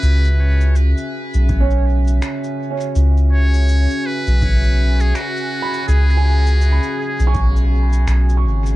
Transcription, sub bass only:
X:1
M:4/4
L:1/16
Q:"Swing 16ths" 1/4=82
K:E
V:1 name="Sub bass" clef=bass
C,,4- C,, z2 B,,,4- B,,, z4 | C,,4- C,, z2 B,,,4- B,,, z4 | C,,4- C,, z2 B,,,4- B,,, B,,,2 G,,,2 |]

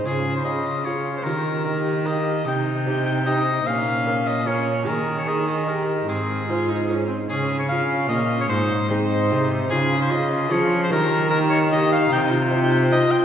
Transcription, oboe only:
X:1
M:3/4
L:1/16
Q:1/4=150
K:Dblyd
V:1 name="Oboe"
A3 c e4 d3 c | B4 B4 e4 | g6 g2 e4 | f6 e2 d2 z2 |
B3 d e4 B4 | A8 z4 | A3 d f4 e3 d | c4 c6 z2 |
A3 c e4 d3 c | B4 B2 d2 e2 f2 | g6 g2 e2 g2 |]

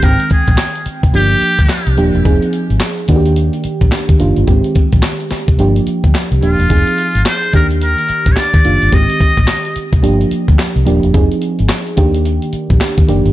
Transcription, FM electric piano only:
X:1
M:4/4
L:1/8
Q:"Swing 16ths" 1/4=108
K:Eb
V:1 name="FM electric piano"
[E,A,Cg]3 z [F,B,DG]2 z [F,B,DG] | [F,CEA]3 [E,B,D_G=G]3 z [E,B,DF] | [E,A,CG]3 z [F,B,DG]2 z [F,B,DG] | [F,CEA]3 [E,B,DG]3 z [E,B,DF] |
[E,A,CG]3 z [F,B,DG]2 z [F,B,DG] | [F,CEA]3 [E,B,DG]3 z [E,B,DG] |]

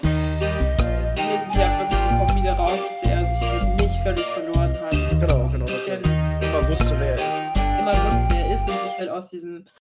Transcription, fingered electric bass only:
X:1
M:4/4
L:1/16
Q:1/4=80
K:Eb
V:1 name="Fingered electric bass" clef=bass
E,,3 C,, B,,,2 z2 G,,, z A,,, B,,, G,,,2 z2 | B,,,3 G,,, F,,,2 z2 C,, z D,, E,, C,,2 z2 | E,,3 C,, B,,,2 z2 G,,, z A,,, B,,, G,,,2 z2 |]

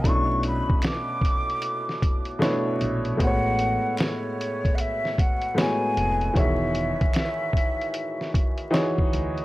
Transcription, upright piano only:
X:1
M:4/4
L:1/8
Q:"Swing 16ths" 1/4=76
K:E
V:1 name="Upright piano"
[B,,A,C=DE]3 z3 [B,,A,DEc]2 | [A,,G,B,F=c^c]3 z3 [A,,G,B,Fc]2 | [D,E,FGc]3 z3 [E,DFGc]2 |]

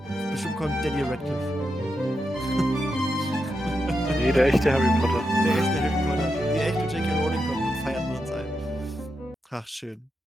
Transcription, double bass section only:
X:1
M:6/8
L:1/8
Q:3/8=103
K:Gm
V:1 name="Double bass section" clef=bass
G,,3 D,,3 | ^F,,3 G,,3 | C,,3 G,,,3 | =B,,,3 C,,3 |
[K:Dmix] E,,3 G,,3 | D,,3 A,,,3 | E,,3 C,,3 | D,,4- D,, z |]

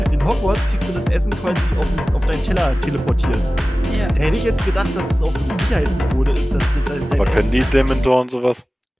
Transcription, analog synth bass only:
X:1
M:4/4
L:1/16
Q:"Swing 16ths" 1/4=119
K:Gdor
V:1 name="Analog synth bass" clef=bass
G,,,2 z G,,, z8 z2 D,,, z | F,,,2 z F,,, z6 F,,,4- F,,, z | F,,,2 z F,,, z6 C,, z C,,2 z C,, | G,,,2 z G,,, z6 G,,,4- G,,, z |]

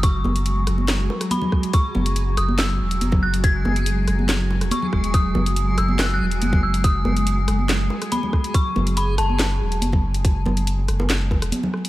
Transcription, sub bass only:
X:1
M:4/4
L:1/16
Q:1/4=141
K:F#dor
V:1 name="Sub bass" clef=bass
F,,,2 F,,,4 F,,,4 z6 | z2 F,,,4 F,,,4 E,,,2 F,,,4- | F,,,2 F,,,4 F,,,4- F,,, E,,, z2 E,,,2- | E,,,2 F,,,4 F,,,4 E,,,2 F,,,4- |
F,,,2 F,,,4 F,,,4 z6 | z2 F,,,4 F,,,4 E,,,2 F,,,4- | F,,,2 F,,,4 F,,,4- F,,, E,,, z4 |]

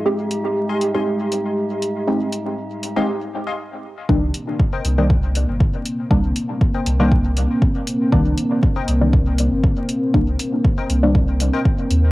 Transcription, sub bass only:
X:1
M:4/4
L:1/16
Q:1/4=119
K:Cm
V:1 name="Sub bass" clef=bass
z16 | z16 | C,,2 z4 C,,4- C,, G,,,2 z3 | C,,2 z4 C,,4- C,, z4 z |
C,,2 z4 C,,4- C,, G,,,2 z3 | C,,2 z4 C,,4- C,, z3 E,,2 |]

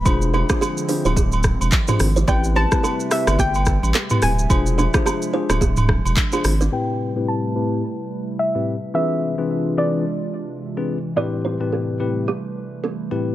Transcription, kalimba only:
X:1
M:4/4
L:1/16
Q:"Swing 16ths" 1/4=108
K:Am
V:1 name="Kalimba"
z2 [DB] [B,G] [B,^G] z [DB] [Ec] [B,G]2 z3 [DB] z [Ec] | [Gd] z [Ec] z [CA]2 z2 [B,G]2 z2 [CA]2 z2 | z2 [DB] [B,G] [B,^G] z [Ec] [DB] [B,G]2 z3 [B,G] z [DB] | z16 |
z16 | [Gd] z [Ec] z [CA]2 z2 [B,G]2 z2 [CA]2 z2 |]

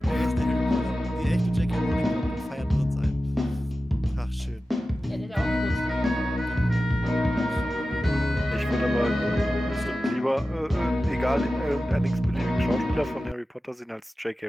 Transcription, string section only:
X:1
M:4/4
L:1/8
Q:"Swing 16ths" 1/4=90
K:B
V:1 name="String section"
[D,F,A,B,D] [D,F,A,B,D]3 z [D,F,A,B,D]3 | z8 | [D,F,B,D] [D,F,B,D]3 z [D,F,A,B,D]3 | [E,G,B,CD] [E,G,B,Cd]6 z |
[D,F,A,B,D] [D,F,A,B,D]3 z [D,F,A,B,D]3 |]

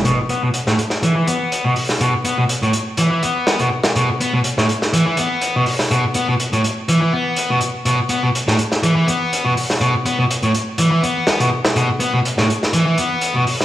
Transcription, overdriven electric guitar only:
X:1
M:4/4
L:1/16
Q:"Swing 16ths" 1/4=123
K:Alyd
V:1 name="Overdriven electric guitar" clef=bass
B,, z B, B,, z A,, z2 E, E, B,3 B,, z2 | B,, z B, B,, z A,, z2 E, E, B,3 B,, z2 | B,, z B, B,, z A,, z2 E, E, B,3 B,, z2 | B,, z B, B,, z A,, z2 E, E, B,3 B,, z2 |
B,, z B, B,, z A,, z2 E, E, B,3 B,, z2 | B,, z B, B,, z A,, z2 E, E, B,3 B,, z2 | B,, z B, B,, z A,, z2 E, E, B,3 B,, z2 |]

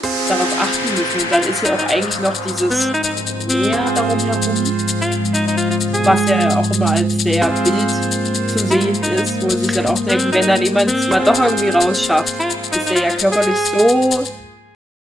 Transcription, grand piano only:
X:1
M:4/4
L:1/8
Q:"Swing 16ths" 1/4=130
K:Fm
V:1 name="Grand piano"
[CFAc]8- | [CFAc]8 | [CFAc]8- | [CFAc]8 |
[CFAc]8- | [CFAc]8 | [CFAc]8- | [CFAc]6 z2 |]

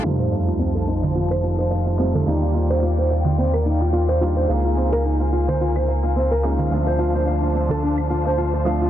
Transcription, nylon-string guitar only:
X:1
M:4/4
L:1/16
Q:"Swing 16ths" 1/4=108
K:Fmix
V:1 name="Nylon-string guitar"
F c f F C A E F F c F c f F C A | E F F c F c f F C B E F F c F c | f F C B E F F c F c f F C B E F | F c F c f F C A D F F c F c f F |]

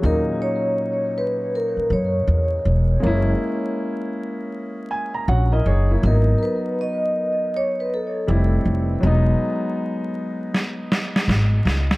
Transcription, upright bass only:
X:1
M:4/4
L:1/8
Q:"Swing 16ths" 1/4=80
K:D#phr
V:1 name="Upright bass" clef=bass
D,, z4 F,, E,, E,,, | F,,, z4 z A,,, F,,, | G,,, z4 z =F,,, F,,, | E,,, z4 z G,,, C,, |]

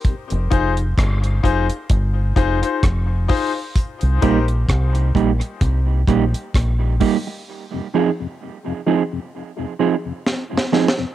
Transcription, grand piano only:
X:1
M:4/4
L:1/16
Q:"Swing 16ths" 1/4=65
K:Fdor
V:1 name="Grand piano"
z2 [EFAc] z3 [EFAc] z3 [EFAc] [EFAc] z2 [EFAc] [Ac] | z2 [EGBc] z12 z | z16 |]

